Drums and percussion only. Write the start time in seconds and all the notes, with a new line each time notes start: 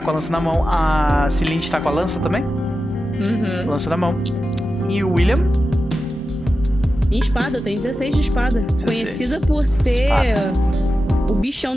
0.17 closed hi-hat
0.36 closed hi-hat
0.54 kick, closed hi-hat
0.72 closed hi-hat
0.91 closed hi-hat
1.09 kick, closed hi-hat
1.46 finger snap, closed hi-hat
1.65 closed hi-hat
1.84 closed hi-hat
1.93 closed hi-hat
2.02 closed hi-hat
2.11 closed hi-hat
5.17 kick, closed hi-hat
5.35 closed hi-hat
5.54 closed hi-hat
5.73 kick, closed hi-hat
5.91 snare, closed hi-hat
6.10 closed hi-hat
6.29 open hi-hat
6.47 kick, closed hi-hat
6.65 closed hi-hat
6.84 kick, closed hi-hat
7.02 kick, closed hi-hat
7.21 cross-stick
7.39 snare, closed hi-hat
7.58 closed hi-hat
7.77 open hi-hat
8.13 kick, closed hi-hat
8.32 closed hi-hat
8.51 closed hi-hat
8.69 kick, closed hi-hat
8.87 snare, closed hi-hat
9.07 closed hi-hat
9.25 open hi-hat
9.43 kick, closed hi-hat
9.61 closed hi-hat
9.80 kick, closed hi-hat
9.99 closed hi-hat
10.17 kick, cross-stick
10.35 snare, closed hi-hat
10.54 closed hi-hat
10.73 open hi-hat
11.10 kick, closed hi-hat
11.28 closed hi-hat